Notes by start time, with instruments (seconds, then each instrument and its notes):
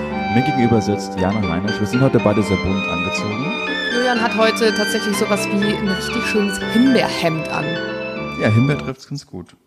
Already playing: grand piano D2 D4 F#4 C5
0.10 grand piano G2, cello G3, violin G5
0.38 grand piano D4 G4 B4
0.65 grand piano D4 G4 B4
0.92 grand piano D4 G4 B4
1.17 grand piano G2, cello A#3, violin A#5
1.30 cello C4, violin C6
1.42 cello D4, grand piano G4 A#4, violin D6
1.67 grand piano D4 G4 A#4, cello G4, violin G6
1.92 cello F4, grand piano G4 A#4, violin F6
2.18 grand piano G2, cello D#4, violin D#6
2.30 cello D4, violin D6
2.43 cello C4, grand piano D#4 A4, violin C6
2.68 grand piano C4 D#4 A4, cello D#4, violin D#6
2.93 grand piano D#4 A4
3.17 grand piano F#2, cello C4, violin C6
3.30 cello D4, violin D6
3.42 grand piano D4 A4, cello D#4, violin D#6
3.66 grand piano C4 D4 A4, cello A4, violin A6
3.91 grand piano D4 A4, cello G4, violin G6
4.15 grand piano G2, cello F4, violin F6
4.27 cello D#4, violin D#6
4.39 cello D4, grand piano D4 A#4, violin D6
4.64 grand piano A#3 D4 A#4, cello G4, violin G6
4.88 grand piano D4 A#4
5.13 grand piano C2, cello C4, violin C6
5.25 cello D4, violin D6
5.37 grand piano E4 A4, cello E4, violin E6
5.61 grand piano D2, cello A4, violin A6
5.86 grand piano F#4 A4, cello F#4, violin F#6
6.11 grand piano G2, cello D4, violin D6
6.23 cello E4, violin E6
6.36 cello F#4, grand piano G4 B4, violin F#6
6.61 grand piano C2, cello A4, violin A6
6.86 grand piano E4 C5, cello G4, violin G6
7.10 grand piano C2, cello C4, violin C6
7.23 cello D4, violin D6
7.36 cello E4, grand piano E4 C5, violin E6
7.61 grand piano A3 E4 C5, cello A4, violin A6
7.75 cello F#4, violin F#6
7.88 cello E4, grand piano E4 C5, violin E6
8.15 grand piano D2, cello D4, violin D6
8.43 grand piano G4 B4
8.71 grand piano D2